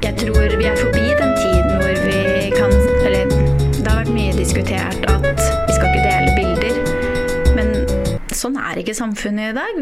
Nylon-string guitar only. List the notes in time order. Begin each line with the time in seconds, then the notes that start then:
Already playing: A2 G#3 C#4 E4
0.16 G#3 C#4 E4
0.34 E3
0.63 G#3 C#4 E4
0.93 A2 G#3 C#4 E4
1.22 G#3 C#4 E4
1.53 E3
1.69 G#3 C#4 E4
1.96 F#3 B3 D4
2.12 G#2
2.55 F#3 B3 D4
2.72 G#2
2.99 F#3 B3 D4
3.30 C#3 B3 F4 G#4
3.59 B3 F4 G#4
3.90 G#2
4.05 B3 F4 G#4
4.32 B3 E4 A4
4.49 F#3
4.91 B3 E4 A4
5.08 C#3
5.37 B3 E4 A4
5.67 F#3 B3 E4 A4
5.96 B3 E4 A4
6.26 C#3
6.42 B3 E4 A4
6.70 B3 D4 G4
6.86 E3
7.02 B3 D4 G4
7.45 B2 B3 D4 G4
7.88 G3 C#4 E4
8.05 A2